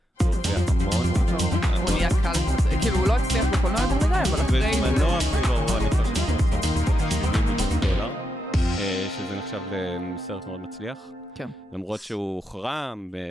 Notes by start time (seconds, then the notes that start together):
0.20 F3 C4 F4 C5 G5 C6, kick, shaker
0.32 F2 F3 G3 G4, shaker
0.44 F2 D#3 G3 D#4 G4, open hi-hat, shaker
0.53 F2 F3 F4 G5, shaker
0.67 G3 G4, kick, low conga, shaker
0.79 F2 F3 G3 G4, shaker
0.92 F2 F3 F4, open hi-hat, shaker
1.04 F2 F3 G3 G4 F5, shaker
1.15 C3 G3 C4 G4, kick, shaker
1.27 F2 F3 F4, shaker
1.39 F2 F3 G3 G4, open hi-hat, low conga, shaker
1.51 F2 F3 G3 F4 G4, shaker
1.63 F2 F3 F4, kick, clap, shaker
1.75 F2 F3 G3 G4, shaker
1.87 F1 D#3 G3 D#4 G4, open hi-hat, shaker
1.99 F1 F2 F3 F4, shaker
2.10 G3 D#4 G4 C6, kick, low conga, shaker
2.23 C3 G3 C4 G4, shaker
2.34 C2 D#3 F3 D#4 F4, open hi-hat, shaker
2.47 C2 C3 G3 C4 G4, shaker
2.58 G3 G4, kick, shaker
2.71 C2 C3 D#3 C4 D#4, shaker
2.82 C2 C3 G3 C4 G4, open hi-hat, low conga, shaker
2.94 C2 C3 G3 C4 G4 D#5, shaker
3.06 D#3 D#4, kick, shaker
3.18 C3 G3 C4 G4, shaker
3.30 C2 C3 G3 C4 G4, open hi-hat, shaker
3.41 C2 D#3 G3 D#4 G4, shaker
3.54 C3 G3 C4 G4, kick, clap, low conga, shaker
3.65 C3 G3 C4 G4, shaker
3.76 G1 D#3 F3 D#4 F4, open hi-hat, shaker
3.90 G1 C3 G3 C4 G4, shaker
4.01 G#3 C#4 G#4 C#5 G#5 C#6, kick, shaker
4.13 C#3 D#3 C#4 D#4, shaker
4.25 C#2 G3 G#3 G4 G#4, open hi-hat, low conga, shaker
4.33 G#4
4.37 C#2 C#3 G#3 C#4 G#4, shaker
4.48 D#3 D#4, kick, shaker
4.61 C#2 C#3 G#3 C#4 G#4, shaker
4.73 C#2 C#3 G#3 C#4 G#4, open hi-hat, shaker
4.85 C#2 C#3 D#3 C#4 D#4, shaker
4.96 F3 G#3 F4 G#4, kick, low conga, shaker
5.09 C#3 G#3 C#4 G#4, shaker
5.20 C#2 C#3 D#3 C#4 D#4, open hi-hat, shaker
5.33 C#2 G#3 G#4, shaker
5.44 C#3 G#3 C#4 G#4, kick, clap, shaker
5.55 C#3 D#3 C#4 D#4, shaker
5.68 G#1 G3 G#3 G4 G#4, open hi-hat, low conga, shaker
5.80 G#1 C#3 G#3 C#4 G#4, shaker
5.92 D#3 G3 C4 D#4 G4 A#4 G5 C6, kick, shaker
6.00 A#4
6.04 A#2 G3 A#3 G4, shaker
6.15 D#2 F3 G3 F4 G4, open hi-hat, shaker
6.28 D#2 A#2 D#3 A#3 D#4, shaker
6.39 G3 G4, kick, low conga, shaker
6.51 D#2 A#2 G3 A#3 G4, shaker
6.63 D#2 A#2 D#3 A#3 D#4, open hi-hat, shaker
6.75 D#2 A#2 G3 A#3 G4, shaker
6.87 D#3 G3 D#4 G4, kick, shaker
6.99 A#2 D#3 A#3 D#4, shaker
7.11 D#2 A#2 G3 A#3 G4, open hi-hat, low conga, shaker
7.23 D#2 C3 G3 C4 G4, shaker
7.34 A#2 D#3 A#3 D#4, kick, clap, shaker
7.47 A#2 G3 A#3 G4, shaker
7.58 D#1 C3 G3 C4 G4, open hi-hat, shaker
7.70 D#2 A#2 D#3 A#3 D#4, shaker
7.82 F2 C3 F3 A3 C4 F4 C5 F5, kick, snare
7.90 A4
7.97 F5
8.04 A5
8.54 F2 C3 F3 C4 F4, kick, crash